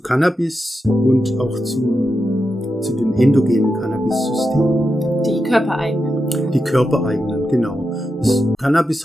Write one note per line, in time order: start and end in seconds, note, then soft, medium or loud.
0.85 3.12 A2 medium
0.85 4.52 G3 medium
0.85 3.13 A3 medium
0.85 8.55 C4 medium
0.85 3.14 C4 medium
0.85 4.52 E4 medium
0.85 4.52 A4 medium
0.89 3.15 G4 medium
0.89 3.15 B4 medium
3.16 4.55 A2 medium
3.16 4.54 A3 soft
3.16 4.56 C4 soft
3.16 4.57 G4 soft
3.16 3.65 B4 medium
3.64 4.08 A5 medium
4.10 4.36 E5 medium
4.10 4.35 G5 medium
4.38 4.59 C5 soft
4.38 4.81 E5 medium
4.54 8.20 D3 medium
4.54 8.22 F3 medium
4.54 8.21 A3 medium
4.54 8.22 D4 medium
4.54 8.22 E4 medium
4.54 8.22 A4 medium
4.58 8.22 F4 medium
4.58 8.23 C5 medium
8.23 8.55 A2 medium
8.23 8.55 G3 medium
8.23 8.55 A3 medium
8.23 8.55 C4 medium
8.23 8.55 E4 medium
8.23 8.55 A4 medium
8.27 8.55 G4 medium
8.27 8.55 B4 medium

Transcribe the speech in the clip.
Cannabis und auch zum, zu den endogenen Cannabis-Systemen. Die körpereigenen. Die körpereigenen, genau. Das Cannabis